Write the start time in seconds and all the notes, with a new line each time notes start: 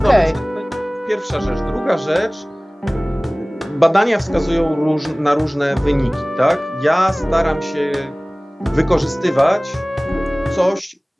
Already playing: G3 B3
0.00 G1 D4 F#4 A4
0.06 G#4
0.12 A4
0.21 cajon slap
0.35 B4, cajon bass
0.71 B4, cajon slap
0.93 cajon slap
1.06 cajon slap
1.30 G4, cajon bass
1.38 G3 D4
1.43 D#1 D#4, cajon slap
1.47 F4 A#4
1.65 cajon slap
1.79 cajon slap
2.01 cajon slap
2.16 cajon slap
2.41 cajon slap
2.50 cajon slap
2.83 G3 C4
2.87 F1 E4, cajon bass
2.92 F4 A4
3.10 cajon slap
3.24 cajon bass
3.61 cajon slap
3.83 cajon slap
3.95 cajon slap
4.19 cajon bass
4.27 F#3 C#4
4.32 D1 D4 E4
4.39 A4
4.55 cajon slap
4.68 cajon slap
4.90 cajon slap
5.05 cajon slap
5.30 cajon slap
5.40 cajon bass
5.71 G3 B3 A#4
5.77 G1 D4 F#4 B4, cajon bass
5.83 A4
5.99 cajon slap
6.13 D5, cajon bass
6.49 D5, cajon slap
6.72 cajon slap
6.84 cajon slap
7.08 A#4, cajon bass
7.16 F#3 D4
7.21 D#1 G3 D#4, cajon slap
7.26 F4 A#4
7.43 cajon slap
7.57 cajon slap
7.79 cajon slap
7.94 cajon slap
8.19 cajon slap
8.29 cajon slap
8.60 C3 G3
8.66 F1 E4 F4 A4, cajon bass
8.72 A4
8.88 cajon slap
9.02 B4, cajon bass
9.24 C5, cajon slap
9.39 cajon slap
9.61 cajon slap
9.74 C#5, cajon bass
9.97 cajon bass
10.05 F#3 C#4
10.10 D1 D4, cajon slap
10.14 E4 A4
10.33 cajon slap
10.46 cajon bass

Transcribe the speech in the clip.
No, to jest pierwsza rzecz. Druga rzecz, badania wskazują róż, na różne wyniki, tak? Ja staram się wykorzystywać coś,